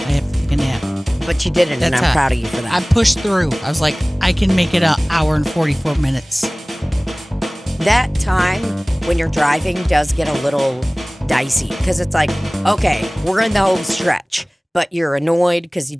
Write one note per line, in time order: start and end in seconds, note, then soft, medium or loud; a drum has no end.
0.09 0.77 G1 medium
0.09 kick loud
0.09 closed hi-hat medium
0.33 kick loud
0.33 closed hi-hat medium
0.49 kick loud
0.58 snare loud
0.58 closed hi-hat medium
0.72 snare medium
0.83 1.00 G2 medium
0.83 closed hi-hat medium
0.96 closed hi-hat soft
1.06 1.16 G1 loud
1.06 kick loud
1.06 closed hi-hat medium
1.21 snare medium
1.31 kick medium
1.31 closed hi-hat medium
1.45 1.52 G1 loud
1.56 snare loud
1.56 closed hi-hat medium
1.71 snare soft
1.80 1.89 F1 medium
1.80 closed hi-hat medium
1.94 snare soft
2.04 kick loud
2.04 open hi-hat medium
2.29 kick medium
2.29 closed hi-hat medium
2.43 snare soft
2.53 snare loud
2.53 closed hi-hat medium
2.68 closed hi-hat soft
2.78 snare soft
2.78 closed hi-hat medium
3.02 3.11 G1 loud
3.02 kick loud
3.02 closed hi-hat medium
3.16 snare medium
3.27 closed hi-hat medium
3.40 3.47 G1 loud
3.51 snare loud
3.51 closed hi-hat medium
3.66 closed hi-hat soft
3.76 3.84 F1 medium
3.76 closed hi-hat medium
3.90 snare soft
4.00 4.67 G1 medium
4.00 kick loud
4.00 closed hi-hat loud
4.25 kick medium
4.25 closed hi-hat medium
4.38 kick medium
4.49 snare loud
4.49 closed hi-hat medium
4.63 snare soft
4.73 4.90 G2 medium
4.73 closed hi-hat medium
4.87 closed hi-hat soft
4.97 5.06 G1 loud
4.97 kick loud
4.97 closed hi-hat medium
5.11 snare soft
5.22 kick medium
5.22 closed hi-hat medium
5.36 5.42 G1 medium
5.46 snare loud
5.46 closed hi-hat loud
5.61 snare soft
5.70 5.79 F1 medium
5.70 closed hi-hat medium
5.85 snare soft
5.95 kick loud
5.95 open hi-hat medium
6.43 snare loud
6.43 closed hi-hat medium
6.58 closed hi-hat soft
6.68 snare soft
6.68 closed hi-hat medium
6.82 6.89 F1 loud
6.92 7.01 G1 loud
6.92 kick loud
6.92 closed hi-hat medium
7.07 snare medium
7.17 closed hi-hat medium
7.31 7.38 G1 loud
7.42 snare loud
7.42 closed hi-hat medium
7.55 closed hi-hat soft
7.66 7.75 F1 medium
7.66 closed hi-hat medium
7.80 snare medium
7.90 8.57 G1 medium
7.90 kick loud
7.90 closed hi-hat medium
8.15 kick loud
8.15 closed hi-hat medium
8.28 kick loud
8.39 snare loud
8.39 closed hi-hat medium
8.53 snare soft
8.63 8.80 G2 medium
8.63 closed hi-hat medium
8.77 closed hi-hat soft
8.87 8.97 G1 loud
8.87 kick loud
8.87 closed hi-hat medium
9.01 snare medium
9.11 kick medium
9.11 closed hi-hat medium
9.26 9.33 G1 medium
9.36 snare loud
9.36 closed hi-hat medium
9.51 snare soft
9.61 9.70 F1 medium
9.61 closed hi-hat medium
9.75 snare soft
9.85 kick loud
9.85 open hi-hat medium
10.08 kick medium
10.08 closed hi-hat medium
10.24 snare soft
10.34 snare loud
10.34 closed hi-hat medium
10.48 closed hi-hat soft
10.58 snare soft
10.58 closed hi-hat medium
10.82 10.91 G1 loud
10.82 kick loud
10.82 closed hi-hat medium
10.97 snare medium
11.06 closed hi-hat medium
11.21 11.28 G1 loud
11.31 snare loud
11.31 closed hi-hat medium
11.45 closed hi-hat soft
11.56 11.65 F1 medium
11.56 closed hi-hat medium
11.70 snare medium
11.80 12.47 G1 medium
11.80 kick loud
11.80 closed hi-hat medium
12.28 snare loud
12.28 closed hi-hat medium
12.43 snare soft
12.54 12.70 G2 medium
12.54 closed hi-hat medium
12.68 closed hi-hat soft
12.78 12.87 G1 loud
12.78 kick loud
12.78 closed hi-hat medium
12.92 snare medium
13.02 snare loud
13.02 closed hi-hat medium
13.16 13.23 G1 medium
13.16 closed hi-hat soft
13.26 closed hi-hat medium
13.40 snare soft
13.51 13.60 F1 medium
13.51 closed hi-hat medium
13.65 snare soft
13.75 snare loud
13.75 closed hi-hat medium
13.89 snare loud
13.89 closed hi-hat medium
14.00 snare medium
14.00 closed hi-hat medium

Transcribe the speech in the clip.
I have to take a nap. but you didn't, and I'm a- proud of you for that. I pushed through. I was like, I can make it an hour and 44 minutes. that time when you're driving does get a little dicey because it's like, okay, we're in the home stretch, but you're annoyed because you've